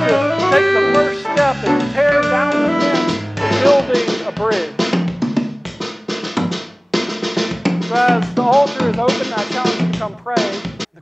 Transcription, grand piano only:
0.81 E3 A3 B3 C#4 G4
1.66 D3 A3 B3 C#4 F#4
2.52 F#3 G#3 B3 D4 E4

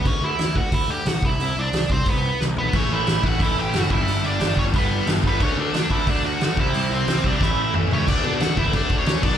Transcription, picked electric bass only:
0.06 D2
0.22 D2
0.40 D2
0.56 D2
0.72 D2
0.89 D2
1.06 B1
1.22 C2
1.40 C2
1.57 C2
1.73 C2
1.89 C2
2.07 C2
2.41 C2
2.58 B1
2.73 A1
2.91 A1
3.08 A1
3.23 A1
3.40 A1
3.58 A1
3.75 F#1
3.90 G1
4.08 G1
4.25 G1
4.40 G1
4.57 G1
4.74 G1
5.07 G1
5.24 G1
5.41 D2
5.58 D2
5.74 D2
5.90 D2
6.07 D2
6.24 D2
6.42 D2
6.57 C2
6.75 C2
6.91 C2
7.08 C2
7.24 C2
7.41 A1
7.75 A1
7.91 C#2
8.08 D2
8.24 B2
8.40 D2
8.58 A1
8.73 D2
9.07 D2
9.23 B1

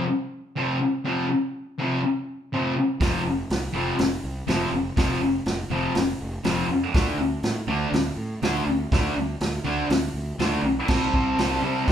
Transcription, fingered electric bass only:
3.00 F1
3.25 F1
3.50 C2
3.75 F1
4.00 F1
4.24 C2
4.47 F1
4.72 F1
4.97 F1
5.22 F1
5.46 F1
5.70 F1
5.96 F1
6.21 F1
6.45 F1
6.69 F2
6.94 D2
7.18 D2
7.43 A2
7.67 D2
7.92 D2
8.17 A2
8.42 D2
8.67 D2
8.92 D2
9.17 D2
9.41 D2
9.65 D2
9.89 D2
10.14 D2
10.38 D2
10.63 B1
10.88 C2
11.13 C2
11.37 C2
11.62 C3
11.88 C2

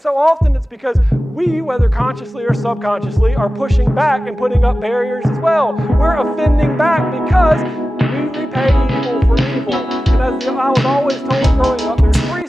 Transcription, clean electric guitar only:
5.90 B3 D#4
5.94 E4 G#4
6.94 B3 D#4 E4
7.00 F#4
8.65 B3 C#4 E4
8.71 G#4
9.69 B3 C#4
9.73 E4 F#4
11.41 B3 D#4 E4
11.47 G#4

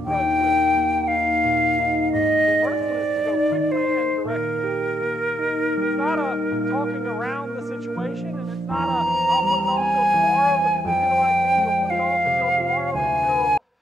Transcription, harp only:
Already playing: A#3 D4 A#4
0.06 D#2
0.40 A#4
0.74 A#3
1.08 D#4
1.44 A#2
1.79 D#4
2.13 G#2
2.47 G#4
2.81 C4
3.16 D#4
3.51 D#3
3.88 D#4
4.24 A#2
4.63 G4
5.00 A#3
5.38 D#4
5.76 G3
6.14 D#4
6.51 A#2
6.88 A#4
7.24 A#3
7.61 D4
7.96 F3
8.33 D4
8.70 E2
9.06 C5
9.43 G3
9.78 C4
10.13 E3
10.50 C4
10.85 F2
11.21 C5
11.57 G#3
11.91 F4
12.25 C3
12.59 F4
12.94 D2
13.28 A#4

